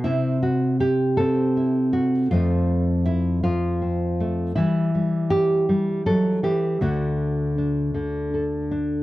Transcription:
0.04 2.27 C3 medium
0.04 1.20 C4 medium
0.04 0.42 E4 medium
0.42 0.80 F#4 medium
0.80 1.92 G4 loud
1.17 2.27 C4 medium
1.17 2.30 A4 loud
1.57 2.27 E4 soft
1.93 2.31 F#4 medium
2.31 4.51 F2 medium
2.31 3.42 F3 medium
2.31 4.19 A3 medium
2.31 3.81 C4 medium
2.31 3.05 F4 medium
3.05 3.43 E4 medium
3.43 4.51 F3 medium
3.43 4.56 F4 medium
3.82 4.52 C4 soft
4.20 4.52 A3 medium
4.55 6.42 E3 medium
4.55 4.94 G3 medium
4.55 6.06 E4 medium
4.95 5.68 G3 soft
5.30 6.06 G4 loud
5.69 6.06 G3 medium
6.06 6.43 F#3 medium
6.06 6.43 A4 loud
6.43 6.81 E3 medium
6.43 6.81 G4 medium
6.81 9.03 D2 medium
6.81 7.93 D3 medium
6.81 7.57 D4 medium
6.81 9.03 F#4 medium
7.58 8.70 D4 soft
7.94 9.03 D3 medium
8.34 9.03 A4 soft
8.71 9.03 D4 soft

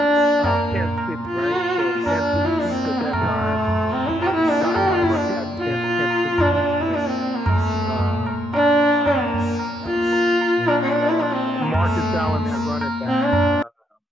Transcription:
0.00 0.70 A#2 medium
0.00 1.33 F3 medium
0.00 0.08 A#3 medium
0.00 0.47 D4 loud
0.08 1.94 A#3 medium
0.17 tabla te medium
0.44 0.99 A#3 medium
0.44 tabla na medium
0.44 tabla ge medium
0.71 3.17 A#2 medium
0.71 tabla ge soft
0.98 tabla na medium
1.25 2.03 F4 medium
1.25 tabla ke medium
1.33 3.78 F3 medium
1.51 tabla tin medium
1.79 tabla na medium
1.95 2.55 A#3 soft
2.06 2.18 D4 medium
2.06 tabla na medium
2.06 tabla ge medium
2.18 2.45 D4 medium
2.33 tabla ge soft
2.44 2.60 E4 medium
2.44 2.47 F4 medium
2.55 4.40 A#3 medium
2.55 2.71 D4 medium
2.55 tabla te medium
2.72 2.99 C4 medium
2.87 tabla te medium
2.98 3.06 A#3 medium
3.05 3.14 C4 medium
3.12 3.94 A3 medium
3.12 tabla na medium
3.12 tabla ge medium
3.17 5.64 A#2 medium
3.41 tabla ge medium
3.68 tabla tin medium
3.68 tabla ge medium
3.79 6.27 F3 soft
3.93 4.08 C4 medium
3.93 tabla na medium
4.07 4.20 E4 medium
4.07 tabla ke medium
4.21 4.28 F4 medium
4.21 tabla na medium
4.26 4.29 G4 medium
4.34 4.50 E4 medium
4.40 5.03 A#3 medium
4.49 4.63 D4 medium
4.49 tabla te medium
4.62 4.76 F4 medium
4.74 4.90 G4 medium
4.74 4.77 A4 medium
4.74 tabla na medium
4.74 tabla ge medium
4.88 5.05 F4 medium
5.03 6.90 A#3 medium
5.03 5.19 E4 medium
5.03 tabla ge soft
5.17 5.31 D4 medium
5.30 tabla te medium
5.44 tabla te soft
5.57 6.42 F4 loud
5.57 tabla ke medium
5.64 8.13 A#2 medium
5.72 tabla te medium
5.84 tabla tin medium
6.10 tabla na medium
6.28 8.74 F3 soft
6.38 6.53 D4 medium
6.38 tabla na medium
6.38 tabla ge medium
6.54 6.83 D4 medium
6.67 tabla te medium
6.81 6.96 E4 medium
6.90 7.51 A#3 soft
6.94 7.10 D4 medium
6.94 tabla te medium
7.08 7.36 C4 medium
7.19 tabla te soft
7.35 7.50 A#3 medium
7.46 8.28 A3 medium
7.46 tabla na medium
7.46 tabla ge medium
7.51 9.35 A#3 medium
7.73 tabla ge medium
7.99 tabla tin medium
7.99 tabla ge medium
8.13 10.56 A#2 soft
8.27 tabla na medium
8.54 9.08 D4 loud
8.54 tabla na medium
8.74 11.18 F3 medium
8.81 tabla te medium
9.06 9.60 A#3 medium
9.06 tabla na medium
9.06 tabla ge medium
9.34 9.96 A#3 medium
9.34 tabla ge soft
9.59 tabla na medium
9.86 10.69 F4 loud
9.86 tabla ke medium
9.96 11.81 A#3 medium
10.13 tabla tin medium
10.41 tabla na medium
10.57 13.02 A#2 medium
10.68 10.81 D4 medium
10.68 tabla na medium
10.81 11.10 D4 medium
10.94 tabla te medium
11.08 11.22 E4 medium
11.19 13.62 F3 soft
11.19 11.35 D4 medium
11.19 tabla te medium
11.34 11.64 C4 medium
11.48 tabla te medium
11.62 11.75 A#3 medium
11.74 12.52 A3 medium
11.74 tabla na medium
11.74 tabla ge medium
11.81 12.41 A#3 medium
12.01 tabla ge medium
12.27 tabla tin medium
12.27 tabla ge medium
12.41 13.62 A#3 medium
12.54 tabla na medium
12.81 tabla na medium
13.02 13.62 A#2 medium
13.07 13.24 C4 medium
13.07 tabla te medium
13.23 13.62 D4 medium
13.33 tabla na medium
13.33 tabla ge medium

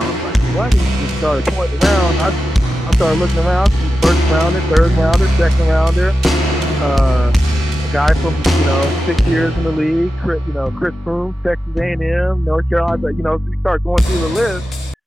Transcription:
0.00 0.31 E2 medium
0.35 0.70 B1 medium
0.35 kick medium
0.35 ride soft
0.72 1.78 C2 medium
0.72 kick loud
0.72 ride medium
1.09 ride soft
1.45 ride soft
1.81 2.52 D2 medium
1.81 snare loud
1.81 ride medium
2.20 ride soft
2.56 2.91 B1 medium
2.56 kick medium
2.56 ride soft
2.93 3.99 C2 loud
2.93 kick loud
2.93 ride medium
3.30 ride soft
3.66 kick medium
3.66 ride soft
4.02 4.73 D2 medium
4.02 snare loud
4.02 ride medium
4.41 ride soft
4.76 5.11 B1 loud
4.76 kick medium
4.76 ride soft
5.13 6.20 C2 loud
5.13 kick loud
5.13 ride medium
5.51 ride soft
5.87 ride soft
6.23 6.94 D2 loud
6.23 snare loud
6.23 ride medium
6.62 ride soft
6.97 7.32 C2 medium
6.97 kick medium
6.97 ride soft
7.34 8.41 D2 medium
7.34 kick loud
7.34 ride medium
7.72 ride soft
8.08 kick medium
8.08 ride soft
8.44 9.15 E2 medium
8.44 snare loud
8.44 ride medium
8.83 ride soft
9.19 9.53 B1 medium
9.19 kick medium
9.19 ride soft
9.55 10.62 C2 medium
10.66 11.73 G1 medium
11.77 12.84 C2 medium
12.88 13.95 G1 medium
13.98 14.94 C2 medium
13.98 kick loud
13.98 closed hi-hat medium
14.35 closed hi-hat soft
14.72 closed hi-hat soft

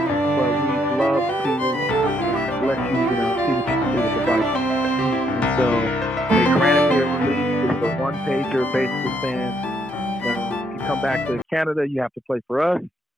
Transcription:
0.00 0.13 F2 medium
0.00 0.13 C3 medium
0.00 0.11 E4 medium
0.00 0.12 F4 medium
0.00 0.12 A4 medium
0.00 0.13 C5 medium
0.00 0.13 F5 medium
0.00 0.13 A5 medium
0.09 1.86 G2 medium
0.09 1.01 D4 medium
0.09 0.98 D5 medium
0.25 0.49 D3 medium
0.39 0.64 D4 soft
0.54 0.79 G4 soft
0.69 0.93 B4 soft
0.84 1.08 D5 soft
0.98 1.18 E4 medium
0.98 1.06 E5 medium
0.98 1.23 G5 medium
1.13 1.32 F4 medium
1.13 1.38 D5 soft
1.13 1.31 F5 medium
1.29 1.45 G4 medium
1.29 1.53 B4 soft
1.29 1.46 G5 medium
1.44 1.69 G4 soft
1.44 1.52 A4 medium
1.44 1.59 A5 medium
1.59 1.84 D4 soft
1.59 1.75 C5 medium
1.59 1.75 C6 medium
1.74 1.90 D3 soft
1.74 1.91 B4 medium
1.74 1.92 B5 medium
1.89 2.76 C2 medium
1.89 2.08 A4 medium
1.89 2.05 A5 medium
2.03 2.28 G2 soft
2.03 2.19 G4 medium
2.03 2.23 G5 medium
2.18 2.43 E4 soft
2.18 2.37 F4 medium
2.18 2.35 F5 medium
2.33 2.48 E4 medium
2.33 2.58 G4 medium
2.33 2.50 E5 medium
2.48 2.66 D4 medium
2.48 2.73 C5 soft
2.48 2.57 D5 medium
2.63 2.77 C4 medium
2.63 2.79 C5 medium
2.63 2.79 E5 medium
2.77 3.64 B1 medium
2.77 2.84 B3 medium
2.77 2.96 B4 medium
2.92 3.17 B2 soft
2.92 3.10 E4 medium
2.92 3.08 E5 medium
3.07 3.32 F4 soft
3.07 3.38 G4 medium
3.07 3.40 G5 medium
3.22 3.47 G4 medium
3.37 3.66 F4 medium
3.37 3.62 D5 medium
3.37 3.67 F5 medium
3.52 3.67 F5 medium
3.67 5.37 C2 medium
3.67 3.86 E4 loud
3.67 3.73 E5 medium
3.81 4.06 G2 medium
3.81 3.99 C4 medium
3.81 3.99 C5 medium
3.97 4.28 D4 medium
3.97 4.21 E4 medium
3.97 4.26 D5 medium
4.13 4.35 G4 medium
4.26 4.43 E4 loud
4.26 4.50 C5 medium
4.26 4.40 E5 medium
4.40 4.57 D4 medium
4.40 4.57 D5 medium
4.40 4.64 E5 medium
4.55 5.41 C4 loud
4.55 5.41 C5 medium
4.55 4.78 G5 medium
4.70 4.93 E5 medium
4.85 5.07 C5 medium
4.99 5.21 G4 medium
5.12 5.35 E4 medium
5.28 5.42 G2 medium
5.42 6.28 C2 loud
5.57 5.80 G2 medium
5.72 5.95 E4 medium
5.86 6.10 A#4 medium
6.02 6.25 C5 medium
6.17 6.31 E5 medium
6.30 7.19 F2 medium
6.30 6.36 A3 loud
6.30 6.47 A4 loud
6.45 6.70 C3 medium
6.45 6.59 C4 loud
6.45 6.58 C5 medium
6.59 6.92 D4 loud
6.59 6.85 F4 medium
6.59 6.92 D5 loud
6.77 7.00 A4 medium
6.90 7.22 C4 medium
6.90 7.21 C5 medium
6.90 7.16 C5 medium
7.07 7.22 F5 soft
7.20 9.01 G2 medium
7.20 7.82 B3 medium
7.20 7.81 B4 medium
7.37 7.62 D3 medium
7.52 7.77 D4 soft
7.68 7.92 G4 soft
7.83 8.15 E3 medium
7.83 8.07 D4 soft
7.83 7.91 E5 medium
7.98 8.22 D5 soft
8.14 8.42 G3 medium
8.14 8.38 G5 medium
8.14 8.45 G5 medium
8.29 8.53 D5 soft
8.43 8.58 A3 medium
8.43 8.69 G4 soft
8.43 8.59 A5 medium
8.59 8.73 C4 medium
8.59 8.84 D4 soft
8.59 8.76 C6 medium
8.73 8.99 G3 soft
8.73 9.04 B3 medium
8.73 9.07 B5 medium
8.91 9.05 D3 soft
9.05 9.91 C2 soft
9.05 9.13 C4 soft
9.05 9.34 C6 medium
9.34 9.65 G3 soft
9.34 9.81 G3 soft
9.34 9.65 G5 medium
9.63 9.93 A3 soft
9.63 9.90 E4 soft
9.63 9.90 G4 soft
9.63 9.91 A5 medium
9.92 10.78 B1 soft
9.92 10.22 G3 medium
9.92 10.21 G5 medium
10.21 10.68 G3 soft
10.21 10.37 B3 medium
10.21 10.36 B5 medium
10.36 10.52 G3 medium
10.36 10.51 G5 medium
10.50 10.81 A3 soft
10.50 10.77 F4 soft
10.50 10.77 G4 soft
10.50 10.60 A5 medium
10.80 11.42 C2 soft
10.80 11.09 G3 medium
10.80 11.09 G5 medium
11.10 11.42 G2 soft
11.10 11.16 E3 soft
11.10 11.24 E5 medium
11.24 11.41 D3 soft
11.24 11.31 D5 medium
11.38 11.42 C4 soft
11.38 11.42 E4 soft
11.38 11.42 G4 soft

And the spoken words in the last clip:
But we'd love to um, let you, you know, see what you can do with the Vikings." Mm-hmm. And so they granted me a release. It was a one pager basically saying, you know, if you come back to Canada, you have to play for us.